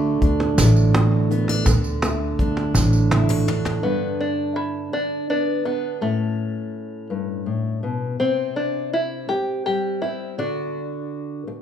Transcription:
Already playing: D2 D3 A3 D4 F#4
0.22 D2 D4, kick, closed hi-hat
0.40 cajon slap
0.58 A1 A2, cajon bass, snare, closed hi-hat, tambourine
0.77 tambourine
0.94 F#4, cajon slap, closed hi-hat
1.12 cajon slap
1.30 B3, cajon slap, closed hi-hat
1.48 D4, cajon slap
1.66 D2 D3, cajon bass, kick, closed hi-hat, tambourine
1.84 tambourine
2.02 A3, cajon slap, closed hi-hat, tambourine
2.39 D2 D4, kick, closed hi-hat
2.57 cajon slap
2.74 A1 A2, cajon bass, snare, tambourine
2.93 tambourine
3.11 E4, cajon slap, high tom
3.29 F#4, cajon slap, mid tom
3.47 D4, cajon slap, mid tom
3.65 cajon slap, floor tom
3.83 G2 B3 D4
4.21 D4
4.56 E4
4.93 D4, muted steel-string acoustic guitar stroke
5.30 B3 D4
5.65 B3 D4
6.01 A2 A3 C#4
7.10 G2
7.46 A2
7.83 B2
8.20 C3 C4
8.56 D4
8.93 E4
9.29 G4, muted steel-string acoustic guitar stroke
9.66 G3 G4
10.02 C4 E4
10.38 D3 D4 F#4
11.47 muted steel-string acoustic guitar stroke

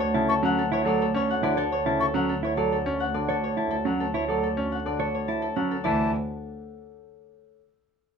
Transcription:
Already playing: D2 A4 D5 F#5 A5
0.00 C#5
0.14 C#3 E4 A5
0.29 A4 C#6
0.43 F#3 C#4 F#5
0.58 A4
0.72 E4 C#5
0.85 F#3 A4 D5
1.02 A4
1.15 C#4 C#5
1.30 F#5
1.43 D3 E4 D5
1.57 A4 C#5
1.72 C#5
1.86 C#3 E4 A5
2.00 A4 C#6
2.14 F#3 C#4 F#5
2.29 A4
2.43 E4 C#5
2.57 F#3 A4 D5
2.72 A4
2.86 C#4
3.00 F#5
3.14 D3 D5
3.29 A4 C#5
3.44 C#5
3.57 E4 A5
3.71 A4
3.85 F#3 C#4 F#5
4.00 A4
4.14 E4 C#5
4.28 F#3 A4 D5
4.43 A4
4.57 C#4
4.72 F#5
4.86 D3 D5
4.99 A4 C#5
5.15 C#5
5.28 E4 A5
5.42 A4
5.56 F#3 C#4 F#5
5.71 A4
5.84 D2 E3 E4 D5 A5

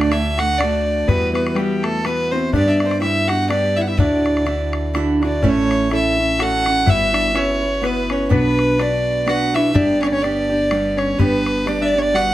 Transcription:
Already playing: D2 A2 A3 D4 F#4 D5
0.01 bodhran
0.11 D3 A3 D4 E4 F#4 E5, bodhran
0.38 D3 A3 D4 F#4 F#5, bodhran
0.58 D3 A3 D4 D5, bodhran
0.63 F#4
1.08 E2 E3 G3 B3 E4 F#4 B4, bodhran
1.34 B3 B4, bodhran
1.47 bodhran
1.55 G3 B3 E4 G4, bodhran
1.60 F#4
1.83 A3 A4, bodhran
2.05 G3 B3 E4 F#4 B4, bodhran
2.31 C4 E4 F#4 C5
2.35 B3
2.53 G2 G3 B3 D4 G4 D5, bodhran
2.68 D4 D5 E5
2.80 bodhran
2.85 D4 C5 D5
2.91 bodhran
3.01 G3 B3 D4 E4 G4 E5, bodhran
3.28 B3 D4 F#4 G4 F#5, bodhran
3.49 G3 B3 D4 G4 D5, bodhran
3.77 E4 E5
3.81 F#5
3.88 E4 E5
3.97 D2 A2 D3 D4 E4 F#4 D5, bodhran
4.26 bodhran
4.37 bodhran
4.45 D3 D4 E4 F#4, bodhran
4.73 bodhran
4.94 D3 D4 E4 F#4, bodhran
5.21 D3 D4 E4 F#4, bodhran
5.26 D5
5.42 A1 A2 A3 C#4 E4 A4, bodhran
5.49 C#5
5.71 bodhran
5.90 A3 C#4 E4 A4, bodhran
5.95 E5
6.17 C#4 E4 A4
6.38 A3 C#4 E4 F#4 A4, bodhran
6.43 F#5
6.64 C#4 E4 A4, bodhran
6.86 G1 G3 B3 E4 F#4 B4, bodhran
6.90 E5
7.14 D4, bodhran
7.34 B3 C#4 E4 F#4 B4 C#5, bodhran
7.61 E4 F#4 B4
7.81 B3 E4 F#4 B4, bodhran
7.86 B4
8.10 C#4 C#5, bodhran
8.26 B3 C#5
8.30 B1 D4 F#4 B4, bodhran
8.59 bodhran
8.78 B3 D4 F#4 B4 D5, bodhran
9.26 B3 D4 F#4 B4 F#5, bodhran
9.54 D4 E4 F#4 B4 E5, bodhran
9.73 G1 G3 B3 D4 G4 D5, bodhran
10.02 C#4 C#5, bodhran
10.07 D5
10.12 C#4 C#5
10.22 G3 B3 D4 G4 D5, bodhran
10.49 B3 D4 G4
10.71 G3 B3 D4 G4, bodhran
10.97 C#4 C#5, bodhran
11.19 G1 G3 B3 D4 G4 B4, bodhran
11.46 bodhran
11.66 G3 B3 D4 G4 D5, bodhran
11.82 D4 D5 E5
11.95 B3 D4 G4 C#5
12.02 D5
12.14 G3 B3 D4 F#4 F#5, bodhran

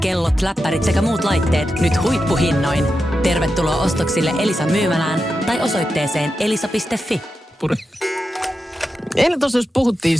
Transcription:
0.58 E3 F#3 A3 B3 E4 F#4 B4 D5, kick, snare, closed hi-hat, riser
0.70 E4
0.82 E2 A3, open hi-hat, low conga
0.95 A4, snare, closed hi-hat, high conga
1.06 E3 E5, kick, closed hi-hat
1.19 A4, cross-stick, high conga, low conga
1.30 E2 E3 C#4 E4 F#4 B4, snare, open hi-hat
1.43 E2 E3, cross-stick, closed hi-hat
1.54 E3 A3 E4 F#4 B4 F#5, kick, snare, closed hi-hat
1.67 E4
1.79 E2 A3, open hi-hat
1.91 A4, closed hi-hat
2.03 E3 E5, kick, closed hi-hat
2.15 C#4, closed hi-hat
2.27 E1 C#4, snare, open hi-hat
2.40 A3, closed hi-hat, high conga
2.51 B2 C#3 A3 C#4 F#4 B4 C#5, kick, snare, closed hi-hat
2.64 E4
2.75 B1 A3, open hi-hat, low conga
2.88 A4, closed hi-hat, high conga
2.99 G#3 B4, kick, closed hi-hat
3.12 A3, cross-stick, high conga, low conga
3.24 B1 B2 C#4 F#4 B4, snare, open hi-hat
3.36 B1 A4, cross-stick, closed hi-hat
3.48 B2 C#4 F#4 A4 B4, kick, snare, closed hi-hat
3.61 E4
3.72 B1 A4, cross-stick, open hi-hat
3.85 C#4, snare, closed hi-hat, low conga
3.96 G#3 B4, kick, closed hi-hat
4.09 A3, closed hi-hat
4.20 F#1 C#4, snare, open hi-hat
4.33 A4, closed hi-hat, high conga
4.44 A2 A3 C#4 E4 F#4 A4 C#5 E5, kick, snare, closed hi-hat
4.57 E4
4.69 A1 A3, snare, open hi-hat, low conga
4.82 A4, closed hi-hat, high conga
4.93 E3 E5, kick, snare, closed hi-hat
5.06 A4, cross-stick, high conga, low conga
5.17 A1 A2 C#4 E4 F#4 A4 E5, snare, open hi-hat
5.30 A1 E3, cross-stick, closed hi-hat
5.41 A2 A3 C#4 E4 F#4 A4 E5 F#5, kick, snare, closed hi-hat
5.54 E4
5.66 A1 A3, snare, open hi-hat
5.78 A4, closed hi-hat
5.90 E3 A5, kick, snare, closed hi-hat
6.03 C#4, closed hi-hat
6.14 A2 C#4, snare, open hi-hat
6.27 A3, closed hi-hat, high conga
6.38 D3 A3 D4 E4 F#4 A4 E5 G#5, kick, snare, closed hi-hat
6.51 E4, snare, closed hi-hat
6.62 D2 A3, snare, open hi-hat, low conga
6.75 A4, snare, closed hi-hat, high conga
6.86 G#3 F#5, kick, snare, closed hi-hat
6.99 A3, cross-stick, snare, high conga, low conga
7.11 D2 D3 D4 E4 F#4 A4 E5, snare, open hi-hat
7.23 D2 A4, cross-stick, snare, closed hi-hat
7.35 D3 A4, kick, snare, closed hi-hat
7.41 snare
7.48 E4, snare
7.53 snare
7.59 D2 A4, cross-stick, snare, open hi-hat
7.66 snare
7.72 D3 C#4 D4 E4 F#4 A4 E5, snare, closed hi-hat, low conga
7.78 snare
7.83 G#3, kick, snare, closed hi-hat
7.90 snare
7.96 A3, snare, closed hi-hat
8.02 snare
8.08 D4, snare, open hi-hat
8.14 snare
8.20 A4, snare, closed hi-hat, high conga
8.26 snare

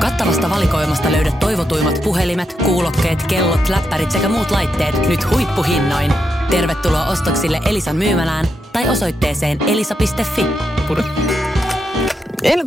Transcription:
Already playing: A#1 F4
0.06 closed hi-hat
0.24 A#3 D4 D#4 G4, cross-stick, closed hi-hat
0.45 closed hi-hat
0.64 C2, kick, closed hi-hat
0.85 closed hi-hat
1.02 A#3 D4 D#4 G4, closed hi-hat
1.24 C2, closed hi-hat
1.42 A#1, kick, cross-stick, closed hi-hat
1.62 D#4 G4, closed hi-hat
1.80 D2 A#3 D4 D#4 G4, closed hi-hat
2.02 closed hi-hat
2.20 kick, closed hi-hat
2.40 closed hi-hat
2.59 C2 A#3 D4 D#4 G4, closed hi-hat
2.79 C4, closed hi-hat
2.98 D#2, kick, cross-stick, closed hi-hat
3.18 D#4, closed hi-hat
3.37 A#3 D4 D#4 F4 G4, closed hi-hat
3.57 D#4, closed hi-hat
3.76 F1, kick, closed hi-hat
3.96 closed hi-hat
4.15 G#3 C4 D#4 G4, closed hi-hat
4.35 G1, closed hi-hat
4.53 A#1, kick, cross-stick, closed hi-hat
4.73 D#4 G4, closed hi-hat
4.92 G#1 G#3 C4 D#4 G4, closed hi-hat
5.13 closed hi-hat
5.26 F#4
5.32 G1 G4, kick, closed hi-hat
5.52 closed hi-hat
5.71 F1 G#3 C4 D#4 G4, closed hi-hat
5.91 G1, closed hi-hat
6.09 G#1 F4, kick, cross-stick, closed hi-hat
6.30 closed hi-hat
6.48 G#3 C4 D4 D#4 G4, closed hi-hat
6.69 closed hi-hat
6.88 A#1, kick, closed hi-hat
7.08 closed hi-hat
7.26 G#3 A#3 C4 D4 F4 G#4, closed hi-hat
7.48 A#1, closed hi-hat
7.65 G#1, kick, cross-stick, closed hi-hat
7.86 D4 F4, cross-stick, closed hi-hat
8.04 C2 G#3 A#3 C4 D4 F4 G#4, closed hi-hat
8.25 closed hi-hat
8.43 kick, closed hi-hat
8.63 closed hi-hat
8.82 A#1 G#3 A#3 C4 D4 F4 G#4, closed hi-hat
9.03 closed hi-hat
9.22 D2, kick, cross-stick, closed hi-hat
9.43 closed hi-hat
9.60 G#3 A#3 C4 D4 D#4 F4 G#4, cross-stick, open hi-hat
9.81 closed hi-hat
10.00 C2, kick, closed hi-hat
10.21 closed hi-hat
10.38 A#3 D4 D#4 G4, closed hi-hat
10.60 A#1, closed hi-hat
10.77 D2, kick, cross-stick, closed hi-hat
10.97 D#4 G4, closed hi-hat
11.16 C2 A#3 D4 D#4 G4, closed hi-hat
11.37 closed hi-hat
11.55 A#1 G4, kick, closed hi-hat
11.75 closed hi-hat
11.94 G1 A#3 D4 D#4 G4, closed hi-hat

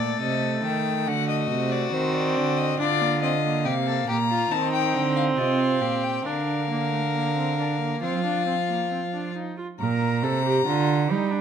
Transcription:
Already playing: A#2 A3 A4 D5
0.21 C3 D#5
0.64 D#3 G5
1.07 D3 F#4 F#5
1.29 D#5
1.50 C3
1.72 D5
1.93 D#3 C4 C5
2.14 D5
2.36 D3
2.58 D#5
2.79 D3 D4 F4 D5
3.01 A#3
3.22 C4 D#5
3.44 A#3
3.65 C3 G4 F5
3.87 A4
4.08 A#2 G4 A#5
4.30 F4
4.51 D#3 C4 D#4 A5
4.73 G5
4.94 D3
5.16 F5
5.37 C3 F4 D#5
5.60 F5
5.81 A#2 G4
6.04 G5
6.26 D3 D4 A#4 F5
6.70 A#3
6.93 A3
7.14 A#3
7.37 C4
7.58 D4
7.81 A#3
8.02 F3 C4 F4 F5
8.25 D4
8.47 C4
8.69 A#3
8.91 C4
9.13 D4
9.36 D#4
9.58 F4
9.79 A#2 A#4 A#5
10.23 C3 A4
10.45 G4
10.66 D3 F4
11.09 G3 D#4
11.31 D4

